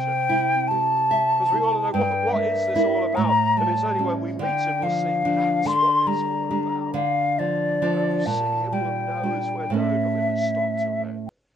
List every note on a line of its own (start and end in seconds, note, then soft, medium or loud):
0.00 1.88 C3 medium
0.00 0.53 C4 soft
0.00 0.70 G5 medium
0.29 0.94 E4 medium
0.68 1.35 G4 soft
0.68 1.92 A5 medium
1.11 1.76 E5 medium
1.53 1.93 E4 soft
1.93 3.13 G2 medium
1.93 2.34 G5 medium
2.33 2.74 A#3 soft
2.33 3.17 E5 medium
2.76 3.12 A#3 soft
2.76 3.12 E4 medium
3.15 4.37 A2 medium
3.15 3.60 A#5 medium
3.57 3.98 G3 soft
3.57 4.14 A5 medium
3.99 4.37 G3 soft
3.99 4.37 C#4 soft
4.39 5.63 D3 medium
4.39 4.85 G5 medium
4.82 5.24 F3 soft
4.82 5.68 F5 medium
5.25 5.63 F3 medium
5.25 5.63 D4 medium
5.65 6.90 D3 medium
5.65 6.09 C6 medium
6.07 6.49 G3 medium
6.07 6.94 A#5 medium
6.51 6.91 G3 soft
6.51 6.91 D4 soft
6.94 8.22 D3 medium
6.94 7.40 F5 medium
7.39 7.81 F3 soft
7.39 8.28 D5 medium
7.82 8.23 F3 medium
7.82 8.23 D4 medium
8.26 9.70 A#2 medium
8.26 8.75 A5 medium
8.72 9.22 G3 soft
8.72 9.75 G5 medium
9.23 9.71 G3 soft
9.23 9.72 D4 soft
9.70 11.29 A2 medium
9.70 11.29 A3 soft
9.70 11.29 C#4 soft
9.76 11.02 E5 medium